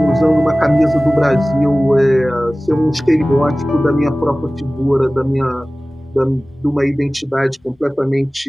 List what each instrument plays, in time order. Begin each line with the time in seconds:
Already playing: harp E2 D4 F#4, flute E5
0.08 harp B2
0.68 harp D3
1.32 harp G3
2.70 harp B2
3.20 harp E2
3.30 harp B2
3.40 harp B3
3.49 harp E4
3.59 harp G4
3.69 harp D5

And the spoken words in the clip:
usando uma camisa do Brasil, é, ser um estereótipo da minha própria figura, da minha da, de uma identidade completamente